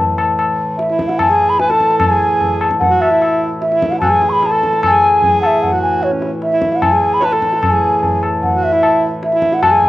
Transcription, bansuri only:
0, 0, Header, 1, 2, 480
1, 0, Start_track
1, 0, Tempo, 404313
1, 2372, Time_signature, 7, 2, 24, 8
1, 5245, Tempo, 400267
1, 11806, End_track
2, 0, Start_track
2, 0, Title_t, "Bansuri"
2, 0, Program_c, 0, 73
2, 922, Note_on_c, 0, 76, 74
2, 1281, Note_on_c, 0, 78, 78
2, 1299, Note_off_c, 0, 76, 0
2, 1408, Note_on_c, 0, 81, 84
2, 1425, Note_off_c, 0, 78, 0
2, 1452, Note_on_c, 0, 80, 91
2, 1464, Note_off_c, 0, 81, 0
2, 1773, Note_on_c, 0, 83, 91
2, 1791, Note_off_c, 0, 80, 0
2, 1889, Note_on_c, 0, 80, 88
2, 1907, Note_off_c, 0, 83, 0
2, 2020, Note_off_c, 0, 80, 0
2, 2020, Note_on_c, 0, 81, 88
2, 2358, Note_off_c, 0, 81, 0
2, 2365, Note_on_c, 0, 80, 91
2, 3041, Note_off_c, 0, 80, 0
2, 3326, Note_on_c, 0, 78, 95
2, 3575, Note_on_c, 0, 76, 90
2, 3593, Note_off_c, 0, 78, 0
2, 4052, Note_off_c, 0, 76, 0
2, 4288, Note_on_c, 0, 76, 89
2, 4636, Note_on_c, 0, 78, 91
2, 4654, Note_off_c, 0, 76, 0
2, 4734, Note_off_c, 0, 78, 0
2, 4741, Note_on_c, 0, 81, 98
2, 4786, Note_on_c, 0, 80, 107
2, 4798, Note_off_c, 0, 81, 0
2, 5097, Note_on_c, 0, 85, 71
2, 5114, Note_off_c, 0, 80, 0
2, 5123, Note_on_c, 0, 83, 97
2, 5141, Note_off_c, 0, 85, 0
2, 5236, Note_off_c, 0, 83, 0
2, 5236, Note_on_c, 0, 83, 84
2, 5294, Note_on_c, 0, 81, 92
2, 5306, Note_off_c, 0, 83, 0
2, 5723, Note_off_c, 0, 81, 0
2, 5723, Note_on_c, 0, 81, 107
2, 5781, Note_on_c, 0, 80, 116
2, 5793, Note_off_c, 0, 81, 0
2, 6433, Note_off_c, 0, 80, 0
2, 6440, Note_on_c, 0, 78, 84
2, 6495, Note_on_c, 0, 76, 92
2, 6507, Note_off_c, 0, 78, 0
2, 6693, Note_on_c, 0, 78, 81
2, 6711, Note_off_c, 0, 76, 0
2, 6921, Note_off_c, 0, 78, 0
2, 6928, Note_on_c, 0, 80, 75
2, 7176, Note_on_c, 0, 73, 70
2, 7194, Note_off_c, 0, 80, 0
2, 7415, Note_off_c, 0, 73, 0
2, 7658, Note_on_c, 0, 76, 76
2, 8011, Note_on_c, 0, 78, 76
2, 8029, Note_off_c, 0, 76, 0
2, 8140, Note_on_c, 0, 80, 90
2, 8158, Note_off_c, 0, 78, 0
2, 8504, Note_on_c, 0, 83, 96
2, 8522, Note_off_c, 0, 80, 0
2, 8634, Note_on_c, 0, 81, 87
2, 8652, Note_off_c, 0, 83, 0
2, 9121, Note_off_c, 0, 81, 0
2, 9121, Note_on_c, 0, 81, 76
2, 9175, Note_on_c, 0, 80, 83
2, 9187, Note_off_c, 0, 81, 0
2, 9826, Note_off_c, 0, 80, 0
2, 10057, Note_on_c, 0, 78, 93
2, 10304, Note_on_c, 0, 76, 101
2, 10322, Note_off_c, 0, 78, 0
2, 10776, Note_off_c, 0, 76, 0
2, 11030, Note_on_c, 0, 76, 79
2, 11385, Note_on_c, 0, 78, 84
2, 11403, Note_off_c, 0, 76, 0
2, 11502, Note_on_c, 0, 81, 91
2, 11520, Note_off_c, 0, 78, 0
2, 11554, Note_on_c, 0, 80, 98
2, 11566, Note_off_c, 0, 81, 0
2, 11806, Note_off_c, 0, 80, 0
2, 11806, End_track
0, 0, End_of_file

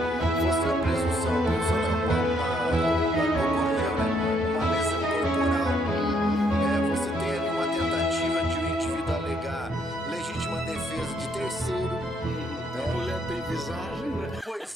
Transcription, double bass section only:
0, 0, Header, 1, 2, 480
1, 0, Start_track
1, 0, Key_signature, 4, "major"
1, 0, Tempo, 418702
1, 2398, Time_signature, 12, 3, 24, 8
1, 6719, Tempo, 427350
1, 11039, Tempo, 419874
1, 16413, End_track
2, 0, Start_track
2, 0, Title_t, "Double bass section"
2, 0, Program_c, 0, 48
2, 247, Note_on_c, 0, 40, 100
2, 339, Note_off_c, 0, 40, 0
2, 482, Note_on_c, 0, 40, 67
2, 573, Note_off_c, 0, 40, 0
2, 722, Note_on_c, 0, 40, 68
2, 814, Note_off_c, 0, 40, 0
2, 962, Note_on_c, 0, 40, 96
2, 1054, Note_off_c, 0, 40, 0
2, 1199, Note_on_c, 0, 40, 76
2, 1291, Note_off_c, 0, 40, 0
2, 1443, Note_on_c, 0, 40, 73
2, 1534, Note_off_c, 0, 40, 0
2, 1688, Note_on_c, 0, 40, 101
2, 1779, Note_off_c, 0, 40, 0
2, 1917, Note_on_c, 0, 40, 77
2, 2008, Note_off_c, 0, 40, 0
2, 2159, Note_on_c, 0, 40, 74
2, 2250, Note_off_c, 0, 40, 0
2, 2401, Note_on_c, 0, 40, 105
2, 2492, Note_off_c, 0, 40, 0
2, 3116, Note_on_c, 0, 40, 98
2, 3208, Note_off_c, 0, 40, 0
2, 3354, Note_on_c, 0, 40, 77
2, 3446, Note_off_c, 0, 40, 0
2, 3597, Note_on_c, 0, 40, 74
2, 3689, Note_off_c, 0, 40, 0
2, 3836, Note_on_c, 0, 40, 99
2, 3928, Note_off_c, 0, 40, 0
2, 4080, Note_on_c, 0, 40, 73
2, 4172, Note_off_c, 0, 40, 0
2, 4321, Note_on_c, 0, 40, 74
2, 4412, Note_off_c, 0, 40, 0
2, 4562, Note_on_c, 0, 40, 105
2, 4654, Note_off_c, 0, 40, 0
2, 4808, Note_on_c, 0, 40, 73
2, 4900, Note_off_c, 0, 40, 0
2, 5048, Note_on_c, 0, 40, 75
2, 5139, Note_off_c, 0, 40, 0
2, 5289, Note_on_c, 0, 40, 98
2, 5381, Note_off_c, 0, 40, 0
2, 6003, Note_on_c, 0, 40, 96
2, 6095, Note_off_c, 0, 40, 0
2, 6245, Note_on_c, 0, 40, 69
2, 6337, Note_off_c, 0, 40, 0
2, 6493, Note_on_c, 0, 40, 68
2, 6585, Note_off_c, 0, 40, 0
2, 6729, Note_on_c, 0, 40, 89
2, 6819, Note_off_c, 0, 40, 0
2, 6970, Note_on_c, 0, 40, 67
2, 7060, Note_off_c, 0, 40, 0
2, 7204, Note_on_c, 0, 40, 68
2, 7294, Note_off_c, 0, 40, 0
2, 7434, Note_on_c, 0, 40, 92
2, 7524, Note_off_c, 0, 40, 0
2, 7672, Note_on_c, 0, 40, 66
2, 7762, Note_off_c, 0, 40, 0
2, 7920, Note_on_c, 0, 40, 65
2, 8009, Note_off_c, 0, 40, 0
2, 8159, Note_on_c, 0, 40, 88
2, 8249, Note_off_c, 0, 40, 0
2, 8882, Note_on_c, 0, 40, 87
2, 8972, Note_off_c, 0, 40, 0
2, 9119, Note_on_c, 0, 40, 62
2, 9208, Note_off_c, 0, 40, 0
2, 9362, Note_on_c, 0, 40, 64
2, 9451, Note_off_c, 0, 40, 0
2, 9599, Note_on_c, 0, 40, 89
2, 9689, Note_off_c, 0, 40, 0
2, 9839, Note_on_c, 0, 40, 59
2, 9929, Note_off_c, 0, 40, 0
2, 10070, Note_on_c, 0, 40, 63
2, 10160, Note_off_c, 0, 40, 0
2, 10314, Note_on_c, 0, 40, 86
2, 10404, Note_off_c, 0, 40, 0
2, 10553, Note_on_c, 0, 40, 62
2, 10643, Note_off_c, 0, 40, 0
2, 10797, Note_on_c, 0, 40, 65
2, 10887, Note_off_c, 0, 40, 0
2, 11034, Note_on_c, 0, 28, 74
2, 11126, Note_off_c, 0, 28, 0
2, 11766, Note_on_c, 0, 28, 69
2, 11857, Note_off_c, 0, 28, 0
2, 12009, Note_on_c, 0, 28, 53
2, 12100, Note_off_c, 0, 28, 0
2, 12248, Note_on_c, 0, 28, 48
2, 12340, Note_off_c, 0, 28, 0
2, 12483, Note_on_c, 0, 28, 69
2, 12575, Note_off_c, 0, 28, 0
2, 12725, Note_on_c, 0, 28, 48
2, 12816, Note_off_c, 0, 28, 0
2, 12960, Note_on_c, 0, 28, 48
2, 13052, Note_off_c, 0, 28, 0
2, 13199, Note_on_c, 0, 28, 68
2, 13291, Note_off_c, 0, 28, 0
2, 13437, Note_on_c, 0, 28, 49
2, 13529, Note_off_c, 0, 28, 0
2, 13681, Note_on_c, 0, 28, 51
2, 13773, Note_off_c, 0, 28, 0
2, 13920, Note_on_c, 0, 28, 72
2, 14012, Note_off_c, 0, 28, 0
2, 14634, Note_on_c, 0, 28, 67
2, 14725, Note_off_c, 0, 28, 0
2, 14881, Note_on_c, 0, 28, 46
2, 14972, Note_off_c, 0, 28, 0
2, 15123, Note_on_c, 0, 28, 49
2, 15215, Note_off_c, 0, 28, 0
2, 15359, Note_on_c, 0, 28, 68
2, 15451, Note_off_c, 0, 28, 0
2, 15600, Note_on_c, 0, 28, 48
2, 15692, Note_off_c, 0, 28, 0
2, 15835, Note_on_c, 0, 28, 47
2, 15927, Note_off_c, 0, 28, 0
2, 16080, Note_on_c, 0, 28, 66
2, 16171, Note_off_c, 0, 28, 0
2, 16321, Note_on_c, 0, 28, 49
2, 16412, Note_off_c, 0, 28, 0
2, 16413, End_track
0, 0, End_of_file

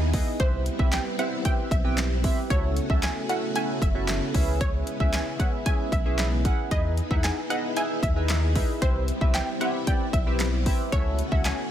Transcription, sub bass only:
0, 0, Header, 1, 2, 480
1, 0, Start_track
1, 0, Tempo, 526316
1, 364, Time_signature, 4, 2, 24, 8
1, 10677, End_track
2, 0, Start_track
2, 0, Title_t, "Sub bass"
2, 0, Program_c, 0, 38
2, 0, Note_on_c, 0, 39, 94
2, 171, Note_off_c, 0, 39, 0
2, 364, Note_on_c, 0, 36, 107
2, 628, Note_off_c, 0, 36, 0
2, 722, Note_on_c, 0, 36, 94
2, 899, Note_off_c, 0, 36, 0
2, 1561, Note_on_c, 0, 35, 96
2, 2091, Note_off_c, 0, 35, 0
2, 2284, Note_on_c, 0, 37, 111
2, 2548, Note_off_c, 0, 37, 0
2, 2643, Note_on_c, 0, 37, 88
2, 2819, Note_off_c, 0, 37, 0
2, 3481, Note_on_c, 0, 30, 91
2, 3835, Note_off_c, 0, 30, 0
2, 3964, Note_on_c, 0, 37, 102
2, 4404, Note_off_c, 0, 37, 0
2, 4562, Note_on_c, 0, 37, 94
2, 4739, Note_off_c, 0, 37, 0
2, 5401, Note_on_c, 0, 35, 94
2, 5931, Note_off_c, 0, 35, 0
2, 6122, Note_on_c, 0, 40, 112
2, 6387, Note_off_c, 0, 40, 0
2, 6482, Note_on_c, 0, 40, 88
2, 6659, Note_off_c, 0, 40, 0
2, 7321, Note_on_c, 0, 39, 93
2, 7850, Note_off_c, 0, 39, 0
2, 8043, Note_on_c, 0, 36, 109
2, 8307, Note_off_c, 0, 36, 0
2, 8401, Note_on_c, 0, 36, 94
2, 8578, Note_off_c, 0, 36, 0
2, 9241, Note_on_c, 0, 35, 94
2, 9771, Note_off_c, 0, 35, 0
2, 9963, Note_on_c, 0, 37, 108
2, 10228, Note_off_c, 0, 37, 0
2, 10323, Note_on_c, 0, 37, 87
2, 10499, Note_off_c, 0, 37, 0
2, 10677, End_track
0, 0, End_of_file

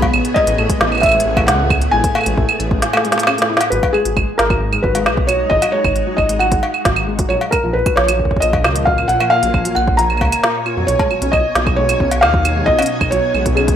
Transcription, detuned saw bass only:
0, 0, Header, 1, 2, 480
1, 0, Start_track
1, 0, Tempo, 447761
1, 146, Time_signature, 4, 2, 24, 8
1, 14750, End_track
2, 0, Start_track
2, 0, Title_t, "Detuned saw bass"
2, 0, Program_c, 0, 39
2, 145, Note_on_c, 0, 33, 101
2, 224, Note_off_c, 0, 33, 0
2, 505, Note_on_c, 0, 33, 93
2, 584, Note_off_c, 0, 33, 0
2, 625, Note_on_c, 0, 33, 99
2, 704, Note_off_c, 0, 33, 0
2, 865, Note_on_c, 0, 33, 88
2, 1279, Note_off_c, 0, 33, 0
2, 1345, Note_on_c, 0, 33, 100
2, 1586, Note_on_c, 0, 37, 98
2, 1602, Note_off_c, 0, 33, 0
2, 1999, Note_off_c, 0, 37, 0
2, 2067, Note_on_c, 0, 33, 101
2, 2145, Note_off_c, 0, 33, 0
2, 2426, Note_on_c, 0, 33, 91
2, 2504, Note_off_c, 0, 33, 0
2, 2546, Note_on_c, 0, 33, 102
2, 2624, Note_off_c, 0, 33, 0
2, 2785, Note_on_c, 0, 33, 88
2, 3026, Note_off_c, 0, 33, 0
2, 3985, Note_on_c, 0, 32, 102
2, 4064, Note_off_c, 0, 32, 0
2, 4345, Note_on_c, 0, 32, 87
2, 4424, Note_off_c, 0, 32, 0
2, 4466, Note_on_c, 0, 32, 99
2, 4544, Note_off_c, 0, 32, 0
2, 4704, Note_on_c, 0, 32, 86
2, 5118, Note_off_c, 0, 32, 0
2, 5186, Note_on_c, 0, 32, 101
2, 5424, Note_on_c, 0, 35, 92
2, 5440, Note_off_c, 0, 32, 0
2, 5839, Note_off_c, 0, 35, 0
2, 5905, Note_on_c, 0, 32, 98
2, 5984, Note_off_c, 0, 32, 0
2, 6266, Note_on_c, 0, 32, 90
2, 6344, Note_off_c, 0, 32, 0
2, 6385, Note_on_c, 0, 32, 97
2, 6464, Note_off_c, 0, 32, 0
2, 6626, Note_on_c, 0, 32, 87
2, 7039, Note_off_c, 0, 32, 0
2, 7346, Note_on_c, 0, 32, 80
2, 7759, Note_off_c, 0, 32, 0
2, 7826, Note_on_c, 0, 34, 99
2, 7904, Note_off_c, 0, 34, 0
2, 8185, Note_on_c, 0, 34, 89
2, 8264, Note_off_c, 0, 34, 0
2, 8305, Note_on_c, 0, 34, 103
2, 8384, Note_off_c, 0, 34, 0
2, 8545, Note_on_c, 0, 34, 86
2, 8959, Note_off_c, 0, 34, 0
2, 9026, Note_on_c, 0, 34, 98
2, 9266, Note_on_c, 0, 37, 93
2, 9282, Note_off_c, 0, 34, 0
2, 9679, Note_off_c, 0, 37, 0
2, 9745, Note_on_c, 0, 34, 103
2, 9824, Note_off_c, 0, 34, 0
2, 10106, Note_on_c, 0, 34, 85
2, 10185, Note_off_c, 0, 34, 0
2, 10226, Note_on_c, 0, 34, 103
2, 10305, Note_off_c, 0, 34, 0
2, 10466, Note_on_c, 0, 34, 85
2, 10946, Note_on_c, 0, 37, 87
2, 10962, Note_off_c, 0, 34, 0
2, 11024, Note_off_c, 0, 37, 0
2, 11546, Note_on_c, 0, 41, 94
2, 11624, Note_off_c, 0, 41, 0
2, 11665, Note_on_c, 0, 35, 99
2, 11744, Note_off_c, 0, 35, 0
2, 12025, Note_on_c, 0, 35, 87
2, 12104, Note_off_c, 0, 35, 0
2, 12146, Note_on_c, 0, 35, 100
2, 12225, Note_off_c, 0, 35, 0
2, 12385, Note_on_c, 0, 35, 83
2, 12799, Note_off_c, 0, 35, 0
2, 12866, Note_on_c, 0, 35, 98
2, 13104, Note_on_c, 0, 39, 92
2, 13121, Note_off_c, 0, 35, 0
2, 13519, Note_off_c, 0, 39, 0
2, 13586, Note_on_c, 0, 35, 102
2, 13664, Note_off_c, 0, 35, 0
2, 13946, Note_on_c, 0, 35, 87
2, 14024, Note_off_c, 0, 35, 0
2, 14065, Note_on_c, 0, 35, 99
2, 14144, Note_off_c, 0, 35, 0
2, 14304, Note_on_c, 0, 35, 86
2, 14719, Note_off_c, 0, 35, 0
2, 14750, End_track
0, 0, End_of_file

